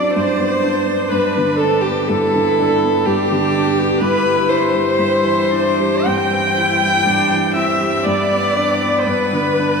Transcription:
Already playing: grand piano F#2 F#3 C4 D4, cello D4, violin D5, viola D5
0.14 grand piano G2, viola C5, violin C5
0.39 grand piano B3
0.64 grand piano D4
0.86 grand piano B3
1.09 grand piano G2, cello D4, viola B4, violin B4
1.38 grand piano D3
1.56 viola A4, violin A4
1.62 grand piano D4
1.81 viola G4, violin G4
1.86 grand piano B3
2.07 grand piano G2, cello E4, viola A4, violin A4
2.36 grand piano D3
2.59 grand piano D4
2.84 grand piano B3
3.04 grand piano G2, cello D4, viola G4, violin G4
3.31 grand piano D3
3.54 grand piano D4
3.79 grand piano B3
4.00 grand piano G2, cello E4, viola B4, violin B4
4.26 grand piano G3
4.48 grand piano E4, viola C5, violin C5
4.74 grand piano G3
4.97 grand piano G2, cello E4
5.24 grand piano E3
5.51 cello D4, grand piano E4
5.80 grand piano G3
6.06 grand piano G2, cello C4, violin G5, viola G5
6.33 grand piano E3
6.56 cello E4, grand piano E4
6.82 grand piano G3
7.07 grand piano G2, cello D4
7.31 grand piano E3
7.55 cello C4, grand piano E4, violin E5, viola E5
7.81 grand piano G3
8.05 grand piano G2, cello B3, viola D5, violin D5
8.32 grand piano B3
8.56 grand piano D4
8.83 grand piano B3
8.99 viola C5
9.04 grand piano G2, violin B4, viola B4
9.33 grand piano D3
9.59 grand piano D4

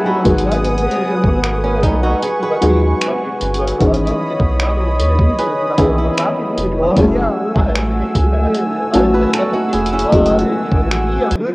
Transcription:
Already playing: felt piano F#3 A3 C#4 E4 B4 C#5 D#5 E5 F#5 G#5 A5, analog synth pad A3 F#5 G#5 E6
0.05 nylon-string guitar D#4 F#4, felt piano B5
0.24 analog synth bass G#1, felt piano F#3 G#3 B3 D#4 G#4, analog synth pad B4 D#6, kick, closed hi-hat
0.38 closed hi-hat
0.52 closed hi-hat
0.64 closed hi-hat
0.78 closed hi-hat
0.91 closed hi-hat
1.24 analog synth bass G#1, kick
1.44 finger snap
1.64 nylon-string guitar C#4
1.83 analog synth bass B1, nylon-string guitar B3 D#4, analog synth pad C#6, kick, closed hi-hat
2.03 nylon-string guitar D#4 F#4
2.22 nylon-string guitar G#4, closed hi-hat
2.43 nylon-string guitar G#4 B4
2.61 analog synth bass D#2, felt piano F#3 G#3 B3 D#4 G#4, closed hi-hat
3.01 finger snap, closed hi-hat
3.41 analog synth bass G1, closed hi-hat
3.54 closed hi-hat
3.67 closed hi-hat
3.80 analog synth bass G#1, felt piano E3 B3 C#4 D#4 G#4, analog synth pad C#5 D#5 B5 D#6, kick, closed hi-hat
3.94 closed hi-hat
4.07 closed hi-hat
4.40 analog synth bass B1, kick
4.60 finger snap
4.99 analog synth bass D#2, closed hi-hat
5.19 kick
5.39 nylon-string guitar G#4 B4, closed hi-hat
5.78 analog synth bass B1, felt piano D#3 B3 C#4 D#4 G#4, nylon-string guitar E4 G#4, kick, closed hi-hat
5.84 felt piano E3
5.98 nylon-string guitar C#4 E4
6.17 finger snap, closed hi-hat
6.58 analog synth bass F1, closed hi-hat
6.96 analog synth bass F#1, felt piano F#3 G#3 C#4 E4 G#4, analog synth pad A3 F#5 G#5 E6, kick, closed hi-hat
7.03 felt piano A3
7.56 analog synth bass A1, kick
7.76 finger snap
8.15 analog synth bass C#2, kick, closed hi-hat
8.54 closed hi-hat
8.93 analog synth bass A1, felt piano F#3 A3 C#4 E4 F#4, nylon-string guitar A4 C#5, closed hi-hat
9.14 nylon-string guitar G#4 B4
9.33 nylon-string guitar F#4 A4, finger snap, closed hi-hat
9.53 nylon-string guitar D#4 F#4
9.73 analog synth bass F1, nylon-string guitar E4 G#4, closed hi-hat
9.86 closed hi-hat
9.93 nylon-string guitar C#4 E4
9.99 closed hi-hat
10.11 analog synth bass F#1, felt piano F#3 G#3 C#4 E4 G#4, analog synth pad G#5, kick, closed hi-hat
10.18 felt piano A3
10.26 closed hi-hat
10.39 closed hi-hat
10.72 analog synth bass A1, kick
10.91 finger snap
11.31 analog synth bass C#2, closed hi-hat

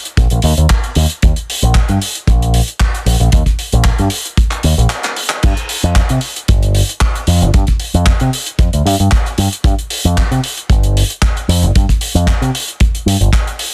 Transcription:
0.05 closed hi-hat
0.17 picked electric bass A#1, kick, closed hi-hat
0.30 picked electric bass A#1, closed hi-hat
0.42 picked electric bass D#2, open hi-hat
0.57 picked electric bass D#2, closed hi-hat
0.70 kick, clap, closed hi-hat
0.84 closed hi-hat
0.95 picked electric bass D#2, open hi-hat
1.10 closed hi-hat
1.22 picked electric bass D#2, kick, closed hi-hat
1.36 closed hi-hat
1.50 open hi-hat
1.63 picked electric bass A#1, closed hi-hat
1.74 kick, clap, closed hi-hat
1.89 picked electric bass G2, closed hi-hat
2.02 open hi-hat
2.15 closed hi-hat
2.27 picked electric bass A#1, kick, closed hi-hat
2.42 closed hi-hat
2.54 open hi-hat
2.68 closed hi-hat
2.80 kick, clap, closed hi-hat
2.95 closed hi-hat
3.06 picked electric bass A#1, open hi-hat
3.20 picked electric bass A#1, closed hi-hat
3.32 picked electric bass D#2, kick, closed hi-hat
3.46 kick, closed hi-hat
3.59 open hi-hat
3.72 picked electric bass A#1, closed hi-hat
3.84 kick, clap, closed hi-hat
3.98 picked electric bass G2, closed hi-hat
4.10 open hi-hat
4.25 closed hi-hat
4.37 kick, closed hi-hat
4.51 clap, closed hi-hat
4.63 picked electric bass D#2, open hi-hat
4.78 picked electric bass A#1, closed hi-hat
4.90 clap, closed hi-hat
5.03 clap, closed hi-hat
5.16 open hi-hat
5.30 clap, closed hi-hat
5.43 picked electric bass G2, kick, closed hi-hat, crash
5.57 closed hi-hat
5.69 open hi-hat
5.83 picked electric bass F2, closed hi-hat
5.96 kick, clap, closed hi-hat
6.09 picked electric bass C3, closed hi-hat
6.21 open hi-hat
6.36 closed hi-hat
6.48 picked electric bass G1, kick, closed hi-hat
6.63 closed hi-hat
6.75 open hi-hat
6.89 closed hi-hat
7.01 kick, clap, closed hi-hat
7.15 closed hi-hat
7.27 picked electric bass F2, open hi-hat
7.42 picked electric bass G1, closed hi-hat
7.54 picked electric bass G2, kick, closed hi-hat
7.67 kick, closed hi-hat
7.80 open hi-hat
7.94 picked electric bass F2, closed hi-hat
8.06 kick, clap, closed hi-hat
8.20 picked electric bass C3, closed hi-hat
8.33 open hi-hat
8.46 closed hi-hat
8.59 picked electric bass F2, kick, closed hi-hat
8.73 picked electric bass D2, closed hi-hat
8.86 picked electric bass G2, open hi-hat
9.00 picked electric bass G2, closed hi-hat
9.11 kick, clap, closed hi-hat
9.26 closed hi-hat
9.38 picked electric bass G2, open hi-hat
9.53 closed hi-hat
9.64 picked electric bass G2, kick, closed hi-hat
9.79 closed hi-hat
9.90 open hi-hat
10.05 picked electric bass F2, closed hi-hat
10.17 kick, clap, closed hi-hat
10.31 picked electric bass C3, closed hi-hat
10.44 open hi-hat
10.57 closed hi-hat
10.70 picked electric bass G1, kick, closed hi-hat
10.83 closed hi-hat
10.97 open hi-hat
11.10 closed hi-hat
11.22 kick, clap, closed hi-hat
11.37 closed hi-hat
11.48 picked electric bass F2, open hi-hat
11.62 picked electric bass G1, closed hi-hat
11.75 picked electric bass G2, kick, closed hi-hat
11.89 kick, closed hi-hat
12.01 open hi-hat
12.15 picked electric bass F2, closed hi-hat
12.27 kick, clap, closed hi-hat
12.41 picked electric bass C3, closed hi-hat
12.55 open hi-hat
12.68 closed hi-hat
12.80 kick, closed hi-hat
12.95 closed hi-hat
13.06 picked electric bass G2, open hi-hat
13.21 picked electric bass G1, closed hi-hat
13.33 kick, clap, closed hi-hat
13.47 closed hi-hat
13.59 open hi-hat

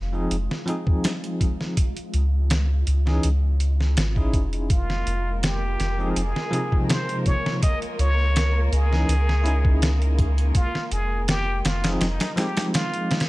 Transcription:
Already playing: sub bass F1, synth texture G#3 F4
0.13 tine electric piano F3 C4 D#4 G#4
0.31 sub bass F1, closed hi-hat
0.51 snare
0.66 tine electric piano F3 C4 D#4, closed hi-hat
0.70 tine electric piano G#4
0.87 kick
1.04 snare, closed hi-hat
1.24 closed hi-hat
1.41 kick, closed hi-hat
1.61 snare
1.77 kick, closed hi-hat
1.97 closed hi-hat
2.14 sub bass C#2, closed hi-hat
2.50 snare, closed hi-hat
2.87 sub bass C#2, closed hi-hat
3.06 tine electric piano E3 C#4 D#4 G#4, snare
3.23 sub bass C#2, closed hi-hat
3.60 closed hi-hat
3.81 snare
3.97 sub bass G#1, snare, closed hi-hat
4.15 tine electric piano C#4 D#4 E4 G#4, kick
4.33 sub bass F1, kick, closed hi-hat
4.53 closed hi-hat
4.70 violin section A#3 A#4, muted trumpet F4, kick, closed hi-hat
4.90 snare
5.07 sub bass F1, closed hi-hat
5.43 muted trumpet G4, snare, closed hi-hat
5.80 sub bass F1, snare, closed hi-hat
5.98 tine electric piano F3 C4 D#4 G#4
6.11 muted trumpet A#4
6.16 sub bass F1, muted trumpet G#4, closed hi-hat
6.36 snare
6.51 tine electric piano C3 F3 D#4, closed hi-hat
6.55 tine electric piano G#4
6.72 kick
6.89 muted trumpet C5, snare, closed hi-hat
7.09 closed hi-hat
7.26 muted trumpet C#5, kick, closed hi-hat
7.46 snare
7.63 muted trumpet D#5, kick, closed hi-hat
7.82 closed hi-hat
7.99 sub bass C#2, muted trumpet C#5, closed hi-hat
8.36 snare, closed hi-hat
8.72 sub bass C#2, muted trumpet G#4, closed hi-hat
8.91 tine electric piano E3 C#4 D#4 G#4, snare
9.08 sub bass C#2, closed hi-hat
9.29 snare
9.44 tine electric piano C#4 D#4 E4, closed hi-hat
9.48 tine electric piano G#4
9.65 kick
9.82 snare, closed hi-hat
10.02 closed hi-hat
10.19 kick, closed hi-hat
10.38 closed hi-hat
10.55 muted trumpet F4, kick, closed hi-hat
10.75 snare
10.91 sub bass F1, muted trumpet G#4, closed hi-hat
11.28 muted trumpet G4, snare, closed hi-hat
11.65 sub bass F1, muted trumpet F4, snare, closed hi-hat
11.83 tine electric piano F3 C4 D#4 G#4, snare, closed hi-hat
11.96 muted trumpet F4
12.01 sub bass F1, muted trumpet D#4, snare, closed hi-hat
12.20 snare, closed hi-hat
12.36 tine electric piano F3 C4 D#4, muted trumpet G4, snare, closed hi-hat
12.40 tine electric piano G#3
12.57 snare, closed hi-hat
12.74 muted trumpet F4, snare, closed hi-hat
12.94 closed hi-hat
13.11 snare, closed hi-hat
13.20 snare, closed hi-hat

